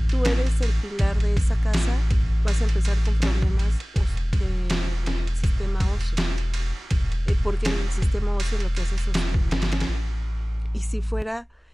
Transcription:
0.00 0.79 A1 medium
0.09 ride soft
0.25 snare loud
0.25 ride medium
0.47 ride soft
0.63 ride medium
0.99 3.75 A1 medium
0.99 kick loud
0.99 ride medium
1.20 ride soft
1.37 kick medium
1.37 ride medium
1.74 snare loud
1.74 ride medium
2.11 kick loud
2.11 ride medium
2.48 ride medium
2.69 ride soft
2.85 ride medium
3.05 ride soft
3.22 snare loud
3.22 ride medium
3.42 kick medium
3.59 ride medium
3.80 ride soft
3.96 6.72 E1 loud
3.96 kick loud
3.96 ride medium
4.17 ride soft
4.33 kick medium
4.33 ride medium
4.70 snare loud
4.70 ride medium
5.06 snare soft
5.06 ride medium
5.27 ride soft
5.44 kick loud
5.44 ride medium
5.80 kick medium
5.80 ride medium
6.01 ride soft
6.17 snare loud
6.17 ride medium
6.38 ride soft
6.54 ride medium
6.91 9.52 E1 loud
6.91 kick loud
6.91 ride medium
7.12 ride soft
7.28 kick loud
7.28 ride medium
7.65 snare loud
7.65 ride medium
8.02 kick medium
8.02 ride medium
8.40 ride medium
8.60 ride soft
8.76 ride medium
8.98 ride soft
9.14 snare loud
9.14 ride medium
9.34 kick loud
9.51 9.84 G1 medium
9.51 snare medium
9.51 ride medium
9.62 snare medium
9.62 ride medium
9.72 snare medium
9.72 ride medium
9.80 snare medium
9.80 ride medium
9.88 11.22 A1 medium

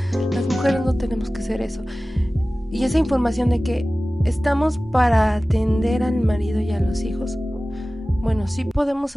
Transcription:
0.00 0.83 F#2 loud
0.12 0.80 A#3 medium
0.12 0.81 C#4 medium
0.12 0.81 F#4 medium
0.12 0.81 G#4 medium
0.12 0.82 C5 loud
0.12 closed hi-hat medium
0.32 snare medium
0.50 1.27 F#5 loud
0.50 snare loud
0.50 open hi-hat medium
0.69 snare loud
0.87 2.13 E1 loud
0.87 2.22 G#3 medium
0.87 2.23 B3 medium
0.87 2.23 E4 medium
0.87 2.23 F#4 medium
0.87 2.24 B4 medium
0.87 kick loud
1.25 1.99 E5 loud
1.62 clap loud
1.98 closed hi-hat medium
2.16 2.88 E1 loud
2.16 kick medium
2.35 2.70 G#5 loud
2.35 kick medium
2.35 closed hi-hat medium
2.72 3.46 G#3 medium
2.72 3.46 D#4 medium
2.72 3.45 E4 medium
2.72 3.47 F#4 medium
2.72 3.47 B4 medium
2.72 3.07 G#5 medium
2.72 closed hi-hat medium
2.91 3.44 B1 loud
2.91 kick medium
3.10 3.86 F#5 loud
3.10 clap loud
3.45 3.85 D2 loud
3.45 4.81 A3 medium
3.45 4.82 D4 medium
3.45 4.82 E4 medium
3.45 3.53 F4 medium
3.45 4.83 C#5 medium
3.45 kick loud
3.45 closed hi-hat medium
3.54 4.86 F#4 medium
3.83 4.19 E2 loud
3.83 6.06 A5 loud
3.83 closed hi-hat medium
4.20 4.78 D2 loud
4.20 kick medium
4.20 closed hi-hat medium
4.58 clap loud
4.76 4.94 A2 loud
4.94 5.12 D2 loud
5.12 5.48 D2 loud
5.12 kick medium
5.31 closed hi-hat medium
5.50 6.21 D2 medium
5.50 kick loud
5.67 6.71 G#3 loud
5.67 6.70 A3 medium
5.67 6.70 D4 medium
5.67 6.70 E4 medium
5.67 6.71 F#4 medium
5.67 kick loud
5.67 closed hi-hat medium
6.06 clap loud
6.24 6.63 D2 loud
6.24 kick medium
6.42 7.13 F5 loud
6.42 closed hi-hat medium
6.61 6.79 E2 loud
6.79 8.05 F1 loud
6.79 8.15 A3 medium
6.79 8.15 C4 medium
6.79 8.15 F4 medium
6.79 8.16 G4 medium
6.79 8.16 C5 medium
6.79 kick loud
6.79 closed hi-hat medium
7.16 7.57 E5 medium
7.16 closed hi-hat medium
7.54 8.04 G5 loud
7.54 clap loud
7.90 closed hi-hat medium
8.05 8.27 A5 loud
8.09 8.27 F1 loud
8.09 kick loud
8.27 8.71 F2 loud
8.27 8.71 A5 loud
8.27 kick medium
8.27 closed hi-hat medium
8.64 8.71 A3 medium
8.64 8.71 E4 medium
8.64 8.71 F4 medium
8.64 8.71 G4 medium
8.64 8.71 C5 medium
8.64 closed hi-hat medium

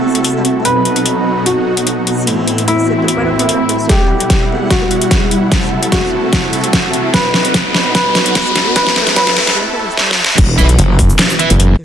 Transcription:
0.00 0.63 C3 medium
0.00 0.63 A3 medium
0.00 0.65 C4 medium
0.00 0.61 E4 medium
0.00 0.57 F#4 medium
0.00 0.63 A4 medium
0.00 1.30 A4 medium
0.00 0.65 E5 medium
0.00 1.30 A5 medium
0.15 closed hi-hat soft
0.24 closed hi-hat medium
0.45 closed hi-hat soft
0.65 2.26 B2 medium
0.65 2.26 F#3 medium
0.65 2.27 B3 medium
0.65 2.26 D#4 medium
0.65 2.26 F#4 medium
0.65 1.39 B4 medium
0.65 closed hi-hat medium
0.85 closed hi-hat soft
0.96 closed hi-hat soft
1.06 closed hi-hat medium
1.23 2.92 F#4 medium
1.46 1.99 F#4 medium
1.46 closed hi-hat medium
1.77 closed hi-hat medium
1.87 closed hi-hat medium
2.07 closed hi-hat soft
2.27 3.88 A2 medium
2.27 3.88 E3 medium
2.27 3.88 C4 medium
2.27 3.89 C4 medium
2.27 3.88 E4 medium
2.27 closed hi-hat medium
2.48 closed hi-hat medium
2.58 closed hi-hat soft
2.68 3.82 E4 medium
2.68 closed hi-hat medium
2.78 4.55 A4 medium
3.01 4.55 E5 medium
3.08 closed hi-hat medium
3.08 swell medium
3.39 closed hi-hat medium
3.49 closed hi-hat medium
3.69 closed hi-hat soft
3.89 5.50 B2 medium
3.89 5.50 G3 medium
3.89 6.17 E4 medium
3.89 7.10 E4 medium
3.89 4.63 G4 medium
3.89 kick medium
3.89 snare soft
3.89 closed hi-hat medium
3.89 riser medium
4.14 6.17 G3 medium
4.20 closed hi-hat soft
4.30 kick loud
4.30 snare soft
4.30 closed hi-hat medium
4.41 6.17 F#5 medium
4.70 5.24 F#4 medium
4.70 kick loud
4.70 snare soft
4.70 closed hi-hat medium
4.91 closed hi-hat soft
5.01 closed hi-hat medium
5.11 kick medium
5.11 snare medium
5.11 closed hi-hat medium
5.31 closed hi-hat medium
5.52 7.12 C3 medium
5.52 7.12 A3 medium
5.52 7.14 C4 medium
5.52 kick medium
5.52 snare medium
5.52 closed hi-hat medium
5.82 7.79 A4 medium
5.82 closed hi-hat medium
5.92 7.06 F#4 medium
5.92 kick loud
5.92 snare medium
5.92 closed hi-hat medium
6.33 kick loud
6.33 snare medium
6.33 closed hi-hat medium
6.53 closed hi-hat soft
6.64 closed hi-hat soft
6.73 kick medium
6.73 snare medium
6.73 closed hi-hat medium
6.93 closed hi-hat soft
7.14 8.74 B2 medium
7.14 8.74 F#3 medium
7.14 8.76 B3 medium
7.14 8.74 D#4 medium
7.14 7.87 B4 medium
7.14 kick loud
7.14 snare medium
7.14 closed hi-hat medium
7.30 9.41 F#4 medium
7.34 snare medium
7.45 closed hi-hat soft
7.54 kick loud
7.54 snare medium
7.54 closed hi-hat medium
7.75 snare medium
7.95 8.68 B4 medium
7.95 kick medium
7.95 snare medium
7.95 closed hi-hat medium
8.15 snare medium
8.15 closed hi-hat soft
8.26 closed hi-hat medium
8.35 kick loud
8.35 snare medium
8.35 closed hi-hat medium
8.56 snare medium
8.56 closed hi-hat medium
8.76 10.36 C3 medium
8.76 10.36 A3 medium
8.76 10.36 E4 medium
8.76 10.36 A4 medium
8.76 9.15 B4 loud
8.76 kick medium
8.76 snare medium
8.76 closed hi-hat medium
8.87 snare medium
8.96 snare medium
9.07 snare medium
9.07 closed hi-hat soft
9.16 9.55 B4 loud
9.16 kick loud
9.16 snare loud
9.16 closed hi-hat medium
9.27 snare medium
9.37 snare loud
9.47 snare medium
9.97 snare medium
10.11 snare medium
10.25 snare loud
10.38 10.57 E1 medium
10.38 11.78 B2 medium
10.38 11.78 E3 medium
10.38 11.78 E4 medium
10.38 11.78 B4 medium
10.38 kick loud
10.38 closed hi-hat medium
10.38 crash loud
10.38 impact medium
10.58 10.77 B1 loud
10.58 10.64 E4 medium
10.58 10.64 B4 medium
10.58 10.64 E5 medium
10.58 shaker medium
10.69 closed hi-hat medium
10.79 11.08 F#1 medium
10.79 closed hi-hat medium
10.99 kick medium
10.99 open hi-hat loud
11.10 shaker medium
11.19 snare loud
11.19 clap medium
11.19 closed hi-hat medium
11.30 shaker soft
11.39 11.48 E4 medium
11.39 11.48 B4 medium
11.39 11.48 E5 medium
11.39 closed hi-hat medium
11.50 11.78 F#1 loud
11.50 closed hi-hat medium
11.60 closed hi-hat medium

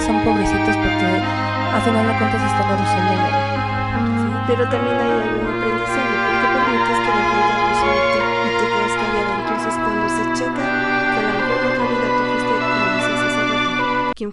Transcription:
0.00 4.74 G#2 medium
0.00 1.19 D#4 medium
0.00 0.43 G#5 medium
0.05 0.45 G#4 medium
0.42 0.87 G4 medium
0.42 0.81 G5 medium
0.82 1.26 F4 medium
0.82 1.25 F5 medium
1.23 2.38 C4 medium
1.23 1.67 D#4 medium
1.23 1.63 D#5 medium
1.61 2.02 F5 medium
1.65 2.06 F4 medium
2.00 2.42 G4 medium
2.00 2.39 G5 medium
2.40 2.77 C4 medium
2.40 4.34 G#4 medium
2.40 4.30 G#5 medium
2.79 3.19 D#4 medium
3.17 3.57 C#4 medium
3.56 3.97 C4 medium
3.96 4.31 A#3 medium
4.32 4.72 C4 medium
4.70 9.36 A#2 medium
4.70 5.11 C#4 medium
5.09 5.49 D#4 medium
5.50 9.40 F4 medium
5.87 6.66 G4 medium
5.87 6.67 G5 medium
6.65 7.07 A#4 medium
6.65 7.07 A#5 medium
7.05 7.83 G#4 medium
7.05 7.82 G#5 loud
7.82 8.22 C#5 medium
7.82 8.22 C#6 medium
8.20 8.99 A#4 medium
8.20 8.96 A#5 loud
8.97 9.37 G#4 medium
8.97 9.36 G#5 medium
9.37 14.13 B2 medium
9.37 10.57 E4 medium
10.57 11.77 D4 medium
10.57 11.41 G4 medium
10.57 11.41 G5 medium
11.39 11.81 C5 medium
11.39 11.80 C6 medium
11.79 14.13 D4 medium
11.79 12.62 B4 medium
11.79 12.62 B5 medium
12.60 13.03 E5 medium
12.60 13.00 E6 medium
12.99 13.80 D5 medium
12.99 13.81 D6 medium
13.78 14.13 B4 medium
13.78 14.13 B5 medium

